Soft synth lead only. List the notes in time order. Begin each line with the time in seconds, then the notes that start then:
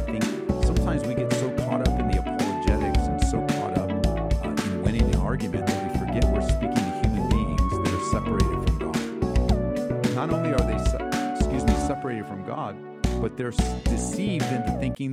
Already playing: D5
0.78 D5
1.60 E5
1.87 F#5
2.28 F#5
2.41 A5
2.82 G5
2.96 F#5
3.77 D5
5.61 F#5
5.68 G5
6.09 E5
6.64 F#5
6.78 G5
7.18 A5
7.32 C#6
9.49 D5
10.32 E5
10.99 F#5
11.13 F#5
11.40 E5
11.54 F#5
14.42 F#5
14.74 C#5
14.82 D5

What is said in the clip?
think sometimes we get so caught up in the apologetics and so caught up uh, in winning an argument that we forget we're speaking to human beings that are separated from God. Not only are they, excuse me, separated from God, but they're deceived into thinking